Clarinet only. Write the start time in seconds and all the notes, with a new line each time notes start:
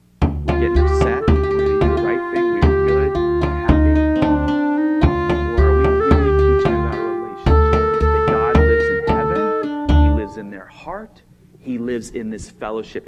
0.49 F4
0.76 G4
1.21 A4
1.29 G4
1.83 F4
1.88 G4
1.97 F4
2.64 G4
3.09 G4
3.17 F4
3.69 D#4
4.22 D4
4.78 D#4
5.06 F4
5.59 G4
6.00 A4
6.13 G4
6.68 F4
7.50 A4
8.02 A4
8.58 A#4
9.01 A#4
9.11 A4
9.63 D4
9.87 D4